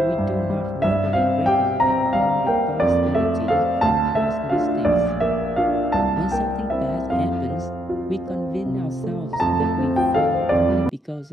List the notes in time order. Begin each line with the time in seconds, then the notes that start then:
Already playing: C2 E4 G4 C5 E5 F5 G5
0.18 G2
0.50 G3
0.82 G2 E5
1.13 C4 F5
1.46 G4 G5
1.80 C4 A#5
2.13 G3 F5
2.47 A#3 G5
2.80 F2 D5
3.15 A3 E5
3.48 C4 A4 F5
3.81 D2 A5
4.15 A3 E5
4.49 D4 F4 F5
4.85 A#1 D5
5.20 A#3 E5
5.56 D4 F4 F5
5.92 C2 A5
6.32 A#3 G5
6.70 C4 E4 E5
7.10 F2 F5
7.50 C4
7.89 F4
8.27 C4
8.66 C3
9.04 A3
9.33 A#5
9.40 F2 A5
9.60 A3
9.78 C4
9.96 F4 G5
10.14 A4 F5
10.34 C5
10.49 F2 D5
10.69 G3
10.86 B3